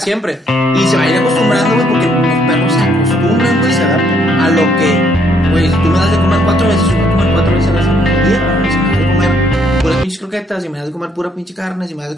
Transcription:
0.48 clean electric guitar C3, ambient pad C3 B3 D4 E4
0.77 clean electric guitar E3
1.06 clean electric guitar B3
1.36 clean electric guitar E3
1.65 clean electric guitar B3
1.94 clean electric guitar E3
2.24 clean electric guitar B3
2.53 clean electric guitar E3
2.81 clean electric guitar G2, ambient pad G3 C4 G4
3.11 clean electric guitar F3
3.40 clean electric guitar C4
3.69 clean electric guitar F3
3.98 clean electric guitar C4
4.28 clean electric guitar F3
4.57 clean electric guitar C4
4.86 clean electric guitar F3
5.14 picked electric bass F1, clean electric guitar F2, ambient pad E4 A4
5.44 clean electric guitar E3
5.58 picked electric bass F1
5.73 picked electric bass F1, clean electric guitar A3
6.02 clean electric guitar E3
6.31 clean electric guitar A3
6.61 clean electric guitar E3
6.89 picked electric bass A1, clean electric guitar A3
7.18 picked electric bass F1, clean electric guitar E3
7.47 picked electric bass G1, clean electric guitar G2, ambient pad D4 G4
7.76 clean electric guitar F3
8.06 clean electric guitar C4
8.35 clean electric guitar F3
8.64 clean electric guitar C4
8.93 picked electric bass G1, clean electric guitar F3
9.22 clean electric guitar C4
9.51 picked electric bass B1, clean electric guitar F3, tenor saxophone C4
9.80 picked electric bass C2, clean electric guitar C3, ambient pad C3 E4 B4 D5, kick, floor tom, crash

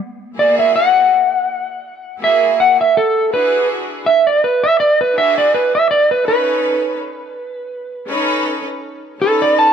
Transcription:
0.35 string section A#3 E4 F#4 G#4
0.39 electric slide guitar D5
0.59 electric slide guitar E5
0.76 electric slide guitar F#5
2.18 string section A#3 E4 F#4 G#4
2.24 electric slide guitar E5
2.60 electric slide guitar F#5
2.81 electric slide guitar E5
2.97 electric slide guitar A4
3.31 string section D4 E4 F#4 G#4, electric slide guitar B4
4.06 electric slide guitar E5
4.27 electric slide guitar D5
4.44 electric slide guitar B4
4.64 electric slide guitar E5
4.80 electric slide guitar D5
5.01 electric slide guitar B4
5.14 string section D4 E4 F#4 G#4
5.18 electric slide guitar E5
5.38 electric slide guitar D5
5.54 electric slide guitar B4
5.75 electric slide guitar E5
5.91 electric slide guitar D5
6.11 electric slide guitar B4
6.24 string section C#4 D#4 A4 B4, electric slide guitar B4
8.07 string section C#4 D#4 A4 B4
9.20 string section C#4 D#4 A4 B4, electric slide guitar A4
9.42 electric slide guitar D5
9.59 electric slide guitar A5

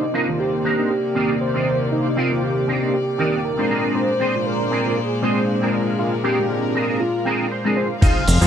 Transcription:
Already playing: string section C3 A#3 D5, analog synth lead D#4
0.13 clean electric guitar C4 D4 D#4 A#4, analog synth lead F4
0.27 analog polysynth D#3 A#3 G4 C5 D5
0.39 analog synth lead G4, muted clean electric guitar stroke
0.64 clean electric guitar C4 D4 D#4 A#4
0.78 analog polysynth A#3 D4 D#4 G4 C5
0.90 analog synth lead G4
1.15 analog polysynth D#3 A#3 G4 D5, clean electric guitar C4 D4 D#4 A#4
1.41 analog synth lead C5
1.54 analog polysynth D#3 A#3 G4 C5 D5, clean electric guitar C4 D4 D#4 A#4
1.79 muted clean electric guitar stroke
1.92 analog polysynth A#3 D4 D#4 G4 C5, analog synth lead D#4
2.16 clean electric guitar C4 D4 D#4 A#4, analog synth lead F4
2.31 analog polysynth D#3 A#3 G4 C5 D5
2.42 analog synth lead G4, muted clean electric guitar stroke
2.67 clean electric guitar C4 D4 D#4 A#4
2.82 analog polysynth A#3 D4 D#4 G4 C5
2.94 analog synth lead G4
3.18 analog polysynth D#3 A#3 G4 D5, clean electric guitar C4 D4 D#4 A#4
3.45 analog synth lead A#4
3.57 analog polysynth G#3 C4 D4 F4 A#4, clean electric guitar C4 D4 D#4 C5
3.69 string section A#2 G#3 C5, clean electric guitar C4 D4 G#4 A#4
3.95 analog polysynth G#3 C4 D4 F4 A#4, analog synth lead C5
4.20 clean electric guitar C4 D4 G#4 C5
4.34 analog polysynth G#3 C4 D4 F4 A#4
4.45 analog synth lead A#4, muted clean electric guitar stroke
4.71 clean electric guitar C4 D4 G#4 A#4
4.85 analog polysynth G#3 C4 D4 F4 A#4
4.97 analog synth lead G#4
5.22 analog polysynth G#3 C4 D4 F4 C5, clean electric guitar C4 D4 G#4 C5, analog synth lead C5
5.61 analog polysynth G#3 C4 D4 F4 A#4, clean electric guitar C4 D4 G#4 A#4
5.74 string section A#4
5.87 muted clean electric guitar stroke
5.99 analog polysynth G#3 C4 D4 F4 A#4, analog synth lead F4
6.23 clean electric guitar C4 D4 G#4 A#4, analog synth lead G4
6.38 analog polysynth G#3 C4 D4 F4 A#4
6.49 muted clean electric guitar stroke
6.74 clean electric guitar C4 D4 G#4 A#4
6.88 analog polysynth G#3 C4 D4 F4 A#4
7.00 analog synth lead F4
7.25 clean electric guitar C4 D4 G#4 A#4
7.51 clean electric guitar C5
7.64 analog polysynth G#3 C4 D4 F4 G#4, clean electric guitar C4 D4 G#4 A#4
7.77 analog synth lead C5, clean electric guitar F5
7.90 muted clean electric guitar stroke
8.01 analog polysynth G#3 C4 D#4 F4 C5, clean electric guitar D#4 F4 G#4 C5, string section D#4 G#4 F5 C6, analog synth lead F5, kick, crash, impact, shaker
8.28 analog synth bass F1, open hi-hat, shaker
8.41 analog synth bass F2, analog polysynth G#3 C4 D#4 F4 C5, clean electric guitar D#4 F4 G#4 C5, shaker

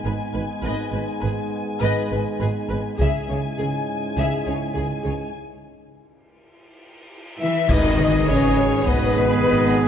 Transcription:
Already playing: trombone section G#2 G#3, french horn section B3 D#4, violin section G#5
0.04 double bass section G#1, cello section G#2, violin section G#4, viola section B4
0.34 double bass section G#1, cello section G#2, viola section B4, violin section B4
0.62 double bass section G#1, cello section G#2, viola section B4, violin section D#5
0.91 double bass section G#1, cello section G#2, viola section B4, violin section B4
1.21 double bass section G#1, cello section G#2, violin section G#4, viola section B4
1.80 double bass section G#1, cello section G#2, viola section B4, violin section D#5
2.10 double bass section G#1, cello section G#2, viola section B4, violin section B4
2.39 double bass section G#1, cello section G#2, violin section G#4, viola section B4
2.69 double bass section G#1, cello section G#2, viola section B4, violin section B4
2.98 double bass section C#2, trombone section G#2 G#3, cello section C#3, french horn section C#4 E4, viola section G#4, violin section E5 G#5, taiko
3.29 double bass section C#2, cello section C#3, viola section G#4, violin section C#5
3.57 double bass section C#2, cello section C#3, viola section G#4, violin section G#4
4.16 double bass section C#2, cello section C#3, viola section G#4, violin section E5
4.45 double bass section C#2, cello section C#3, viola section G#4, violin section C#5
4.75 double bass section C#2, cello section C#3, viola section G#4, violin section G#4
5.03 double bass section C#2, cello section C#3, viola section G#4, violin section C#5
5.34 cymbal swell
7.40 cello section E3, french horn section E4, flute E5, violin section E5
7.68 double bass section G#1, timpani G#2, trombone section D#3 G#3, cello section D#3, french horn section D#4, trumpet section G#4, viola section B4 D#5, violin section D#5, flute D#5, concert bass drum, taiko, crash, sub drop
7.98 viola section G#4 B4, taiko mid
8.27 double bass section G#1, cello section C#3, french horn section C#4, viola section B4 D#5, violin section C#5, flute C#5
8.57 viola section G#4 B4
8.85 double bass section G#1, cello section B2, french horn section B3, viola section B4 D#5, flute B4, violin section B4, taiko
9.17 viola section G#4 B4
9.46 double bass section G#1, viola section B4 D#5
9.76 viola section G#4 B4

